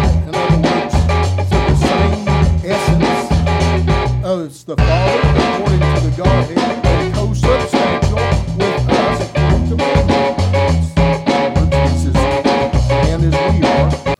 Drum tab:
CC |----------------|----------------|x---------------|----------------|
HH |x-xx--xxxxxx-xox|xxxx-xxxxxxx----|--xx-xxxxxxx-xxx|x-xx--xxxxxx--xx|
SD |----o-o-----o---|----o-o---------|----o-o-----o---|----o-------o---|
BD |o--o--o---oo----|o--o--o---o-----|o--o------o---o-|--o---o-o-------|

CC |----------------|----------------|
HH |xxxx-xxxx-xx--xx|xxxx-xoxxxxx-xxx|
SD |----o-o-----o---|----o-------o---|
BD |o--o------o---o-|--o---o-o-------|